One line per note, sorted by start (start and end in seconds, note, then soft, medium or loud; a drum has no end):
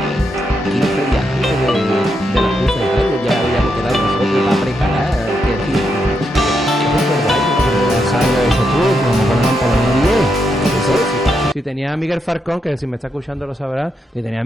0.00 0.16 D2 medium
0.00 0.50 B3 medium
0.00 0.49 D4 medium
0.00 1.09 G4 medium
0.05 0.48 F3 medium
0.05 muted overdriven electric guitar stroke soft
0.19 kick loud
0.19 open hi-hat medium
0.35 0.56 F3 medium
0.35 0.55 G3 medium
0.35 0.55 B3 loud
0.35 0.55 G4 loud
0.49 0.79 D3 medium
0.49 0.79 F3 medium
0.49 0.81 B3 medium
0.49 0.81 D4 medium
0.49 kick medium
0.65 0.93 G2 loud
0.65 muted overdriven electric guitar stroke medium
0.80 1.10 G2 medium
0.80 1.10 D3 medium
0.80 0.96 F3 medium
0.80 0.96 G3 medium
0.80 0.96 B3 medium
0.80 0.94 D4 medium
0.80 0.95 G4 medium
0.80 snare loud
0.80 open hi-hat medium
0.95 1.10 F3 soft
0.95 1.13 F3 medium
0.95 1.13 G3 medium
0.95 1.11 B3 medium
0.95 1.12 B3 medium
0.95 1.10 D4 medium
0.95 1.12 G4 loud
1.10 1.67 C2 medium
1.10 1.40 C3 medium
1.10 1.28 G3 medium
1.10 1.27 C4 loud
1.10 1.25 E4 loud
1.10 kick loud
1.27 1.42 G3 medium
1.27 1.41 C4 medium
1.27 1.42 E4 medium
1.41 1.71 C3 medium
1.41 1.63 E3 medium
1.41 1.73 G3 medium
1.41 1.63 G3 loud
1.41 1.72 C4 medium
1.41 1.63 E4 loud
1.41 1.73 E4 medium
1.41 1.63 G4 medium
1.41 1.50 C5 medium
1.41 open hi-hat medium
1.69 2.02 C3 medium
1.69 1.75 D5 medium
1.73 2.01 G2 medium
1.73 2.03 G3 medium
1.73 2.03 C4 medium
1.73 2.04 E4 medium
1.73 2.37 E5 loud
1.73 muted overdriven electric guitar stroke soft
1.89 2.10 E3 medium
1.89 2.10 G3 medium
1.89 2.10 E4 medium
1.89 2.09 G4 medium
2.04 2.34 C3 medium
2.04 2.21 G3 medium
2.04 2.20 C4 loud
2.04 2.19 E4 loud
2.04 snare medium
2.04 open hi-hat soft
2.20 2.34 G2 medium
2.20 2.36 G3 medium
2.20 2.35 C4 medium
2.20 2.35 E4 medium
2.35 2.63 B1 loud
2.35 2.49 E3 medium
2.35 2.49 G3 medium
2.35 2.49 E4 medium
2.35 2.48 G4 medium
2.35 2.68 C5 medium
2.35 muted overdriven electric guitar stroke soft
2.35 kick medium
2.49 2.97 G3 medium
2.49 2.97 C4 medium
2.49 2.98 E4 medium
2.49 muted overdriven electric guitar stroke soft
2.66 3.31 B4 medium
2.66 kick loud
2.66 open hi-hat medium
2.81 3.02 E3 medium
2.81 3.02 G3 medium
2.81 3.01 E4 medium
2.81 3.01 G4 loud
2.97 3.26 C3 medium
2.97 3.27 G3 medium
2.97 3.27 C4 medium
2.97 3.29 E4 medium
2.97 kick medium
3.12 muted overdriven electric guitar stroke medium
3.27 3.57 C3 medium
3.27 3.42 E3 medium
3.27 3.42 G3 medium
3.27 3.44 G3 medium
3.27 3.44 C4 loud
3.27 3.41 E4 medium
3.27 3.42 E4 loud
3.27 3.41 G4 medium
3.27 snare loud
3.27 open hi-hat medium
3.31 3.93 D5 medium
3.43 3.57 E2 medium
3.43 3.59 E3 medium
3.43 3.59 G3 medium
3.43 3.58 G3 medium
3.43 3.58 C4 medium
3.43 3.58 E4 medium
3.43 3.57 E4 medium
3.43 3.58 G4 loud
3.58 4.14 G1 medium
3.58 3.88 G2 medium
3.58 3.89 D3 loud
3.58 3.75 F3 medium
3.58 3.74 B3 loud
3.58 3.73 D4 medium
3.58 kick loud
3.75 3.89 F3 medium
3.75 3.90 B3 medium
3.75 3.90 D4 medium
3.89 4.49 G2 medium
3.89 4.19 D3 medium
3.89 4.10 F3 loud
3.89 4.20 F3 loud
3.89 4.10 G3 medium
3.89 4.10 B3 loud
3.89 4.20 B3 medium
3.89 4.21 D4 medium
3.89 4.10 G4 loud
3.89 open hi-hat medium
3.95 5.73 D5 medium
4.20 4.61 G2 loud
4.20 4.50 D3 medium
4.20 4.51 F3 medium
4.20 4.51 B3 medium
4.20 4.51 D4 medium
4.20 muted overdriven electric guitar stroke soft
4.35 4.56 F3 medium
4.35 4.56 G3 medium
4.35 4.56 B3 medium
4.35 4.56 G4 loud
4.51 4.97 G2 medium
4.51 4.82 D3 loud
4.51 4.68 F3 loud
4.51 4.67 B3 loud
4.51 4.66 D4 loud
4.51 snare loud
4.51 open hi-hat medium
4.66 4.82 B1 medium
4.66 4.82 F3 medium
4.66 4.82 B3 medium
4.66 4.82 D4 medium
4.82 5.10 D2 medium
4.82 4.97 F3 medium
4.82 4.97 G3 medium
4.82 4.97 B3 medium
4.82 4.96 G4 loud
4.82 muted overdriven electric guitar stroke soft
4.82 kick medium
4.97 5.43 F3 medium
4.97 5.43 B3 medium
4.97 5.43 D4 medium
4.97 muted overdriven electric guitar stroke soft
5.12 kick loud
5.12 open hi-hat medium
5.28 5.48 F3 medium
5.28 5.48 G3 loud
5.28 5.48 B3 medium
5.28 5.48 G4 loud
5.43 5.73 D3 medium
5.43 5.73 F3 medium
5.43 5.74 B3 medium
5.43 5.74 D4 medium
5.43 kick medium
5.59 5.86 G1 loud
5.59 muted overdriven electric guitar stroke medium
5.73 6.20 G2 medium
5.73 6.04 D3 medium
5.73 5.88 F3 medium
5.73 5.90 F3 medium
5.73 5.88 G3 medium
5.73 5.88 B3 medium
5.73 5.89 B3 medium
5.73 5.88 D4 loud
5.73 5.87 G4 medium
5.73 snare loud
5.73 open hi-hat medium
5.88 6.10 F3 medium
5.88 6.04 F3 soft
5.88 6.10 G3 medium
5.88 6.09 B3 medium
5.88 6.05 B3 medium
5.88 6.05 D4 medium
5.88 6.09 G4 loud
6.05 6.33 D3 medium
6.05 6.20 F3 medium
6.05 6.19 B3 medium
6.05 6.18 D4 medium
6.05 kick medium
6.19 6.34 F3 soft
6.19 6.34 B3 medium
6.19 6.33 D4 medium
6.19 snare medium
6.34 6.63 D2 loud
6.34 6.95 D3 loud
6.34 6.95 D3 medium
6.34 6.96 F3 medium
6.34 6.96 A3 loud
6.34 6.95 D4 medium
6.34 6.97 D4 loud
6.34 6.96 F4 loud
6.34 6.65 G4 medium
6.34 6.96 A4 loud
6.34 7.59 A4 medium
6.34 8.50 D5 medium
6.34 8.50 D6 medium
6.34 kick loud
6.34 crash loud
6.34 tambourine soft
6.39 7.59 F5 medium
6.66 7.21 D3 medium
6.66 7.29 A4 medium
6.66 open hi-hat medium
6.66 tambourine medium
6.96 7.25 D3 medium
6.96 7.26 D3 medium
6.96 7.26 F3 medium
6.96 7.26 A3 loud
6.96 7.25 D4 medium
6.96 7.27 D4 medium
6.96 7.26 F4 medium
6.96 7.26 A4 loud
6.96 snare loud
6.96 open hi-hat medium
6.96 tambourine loud
7.26 7.42 D2 loud
7.26 7.56 D3 medium
7.26 7.57 D3 medium
7.26 7.57 F3 medium
7.26 7.57 A3 loud
7.26 7.56 D4 loud
7.26 7.57 D4 medium
7.26 7.56 F4 loud
7.26 7.57 A4 loud
7.26 8.17 B4 loud
7.26 open hi-hat medium
7.26 tambourine soft
7.57 7.73 G1 medium
7.57 8.19 G2 loud
7.57 8.19 D3 medium
7.57 8.17 G3 loud
7.57 8.19 G3 medium
7.57 8.18 B3 loud
7.57 8.20 B3 loud
7.57 8.17 D4 loud
7.57 8.20 D4 medium
7.57 8.18 B4 loud
7.57 kick loud
7.57 open hi-hat medium
7.57 tambourine medium
7.61 8.52 B4 medium
7.61 11.25 G5 medium
7.74 7.88 G1 medium
7.90 8.04 E1 medium
7.90 open hi-hat medium
7.90 tambourine medium
8.18 8.48 E1 loud
8.18 8.49 G2 medium
8.18 8.49 D3 medium
8.18 8.48 G3 medium
8.18 8.49 G3 medium
8.18 8.48 B3 medium
8.18 8.49 B3 medium
8.18 8.48 D4 medium
8.18 8.50 D4 medium
8.18 8.49 B4 loud
8.18 snare loud
8.18 open hi-hat medium
8.18 tambourine medium
8.49 8.78 C2 medium
8.49 8.79 C3 loud
8.49 8.80 C3 loud
8.49 8.79 E3 loud
8.49 8.80 G3 medium
8.49 8.80 C4 loud
8.49 8.81 C4 medium
8.49 8.80 E4 loud
8.49 8.81 E4 loud
8.49 10.31 G4 loud
8.49 10.04 A4 medium
8.49 8.80 C5 loud
8.49 10.03 E5 medium
8.49 10.03 C6 medium
8.49 kick loud
8.49 open hi-hat medium
8.49 tambourine medium
8.68 snare soft
8.80 9.40 C3 loud
8.80 9.40 C3 medium
8.80 8.96 C3 loud
8.80 9.40 E3 loud
8.80 9.40 G3 loud
8.80 9.41 G3 loud
8.80 9.40 C4 loud
8.80 9.41 C4 loud
8.80 9.41 E4 loud
8.80 9.41 C5 loud
8.80 open hi-hat medium
8.80 tambourine soft
9.12 9.40 C2 medium
9.12 open hi-hat medium
9.12 tambourine medium
9.41 9.71 C3 medium
9.41 9.72 C3 medium
9.41 9.72 E3 medium
9.41 9.72 G3 medium
9.41 9.72 C4 medium
9.41 9.73 C4 medium
9.41 9.72 E4 medium
9.41 9.73 E4 loud
9.41 9.73 C5 loud
9.41 snare loud
9.41 open hi-hat medium
9.41 tambourine loud
9.72 10.01 G#1 loud
9.72 10.02 C3 medium
9.72 10.02 E3 medium
9.72 10.02 G3 medium
9.72 10.02 C4 medium
9.72 10.03 C4 medium
9.72 10.02 E4 medium
9.72 10.03 E4 medium
9.72 10.03 C5 medium
9.72 kick medium
9.72 open hi-hat medium
9.72 tambourine soft
10.03 10.18 G1 loud
10.03 10.63 G2 medium
10.03 10.64 D3 medium
10.03 10.62 G3 loud
10.03 10.65 G3 medium
10.03 10.63 B3 loud
10.03 10.65 B3 medium
10.03 10.62 D4 loud
10.03 10.65 D4 medium
10.03 10.63 B4 loud
10.03 11.26 B4 medium
10.03 11.52 D5 medium
10.03 11.52 D6 medium
10.03 kick loud
10.03 open hi-hat medium
10.03 tambourine medium
10.20 10.50 G1 medium
10.34 open hi-hat medium
10.34 tambourine medium
10.50 10.78 E1 medium
10.63 10.95 G2 medium
10.63 10.95 D3 medium
10.63 10.94 G3 medium
10.63 10.96 G3 medium
10.63 10.94 B3 medium
10.63 10.96 B3 medium
10.63 10.94 D4 medium
10.63 10.97 D4 medium
10.63 10.95 B4 medium
10.63 snare loud
10.63 open hi-hat medium
10.63 tambourine medium
10.95 11.25 G2 medium
10.95 11.25 D3 medium
10.95 11.24 G3 medium
10.95 11.26 G3 medium
10.95 11.25 B3 medium
10.95 11.26 B3 medium
10.95 11.25 D4 medium
10.95 11.26 D4 loud
10.95 11.25 B4 medium
10.95 open hi-hat medium
10.95 tambourine medium
11.25 11.52 D2 loud
11.25 11.52 D3 loud
11.25 11.52 D3 medium
11.25 11.52 F3 loud
11.25 11.52 A3 medium
11.25 11.52 D4 loud
11.25 11.52 F4 loud
11.25 11.52 G4 medium
11.25 11.52 A4 loud
11.25 11.52 A4 medium
11.25 11.52 F5 medium
11.25 kick loud
11.25 open hi-hat medium
11.25 tambourine soft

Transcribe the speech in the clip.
dicen los mm, abuelos. 15 días antes de, de las cruces de mayo ya habíamos quedado nosotros para preparar. Es decir, mm, eh, yo recuerdo años que hemos ¿Cuántos buscado... ensayos has hecho tú? Digamos, poner por lo menos 10. Sí, sí, Claro. sí. Si tenía a Miguel Farcón, que si me está escuchando lo sabrá, si tenía a